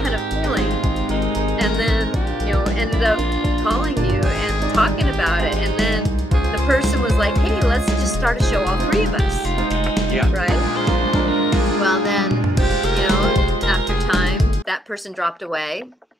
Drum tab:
CC |----------------|----------------|x---------------|----------------|
HH |xxxxxxxxxxxxxxxx|xxxxxxxxxxxxxxxx|xxxxxxxxxxxxxxxx|xxxxxxxxxxxxxxxx|
TB |----------------|----------------|----------------|----------------|
SD |----o-------o---|----o-------o---|----o-------o---|----o-------o---|
T1 |----------------|----------------|----------------|----------------|
T2 |----------------|--------------o-|----------------|----------------|
FT |----------------|---------------o|----------------|----------------|
BD |------o-------o-|o--o--o---o-----|o-----o-------o-|o-----o-o-o-----|

CC |----------------|x-------x-------|x---------------|
HH |xxxxxxxxxxxxxxxx|----------------|xxxxxxxxxxxxxxxx|
TB |----------------|----------------|----x-------x---|
SD |----o-------o---|o--o-o--o---o---|----o-------o---|
T1 |----------------|-------------o--|----------------|
T2 |----------------|--------------o-|----------------|
FT |----------------|---------------o|----------------|
BD |o-----o-------o-|o--o-o--o-------|o-----o-------o-|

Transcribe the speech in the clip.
kind of feeling. And then, you know, ended up calling you and talking about it. And then the person was like, Hey, let's just start a show, all three of us. Yeah. Right. Well, then, you know, after time, that person dropped away.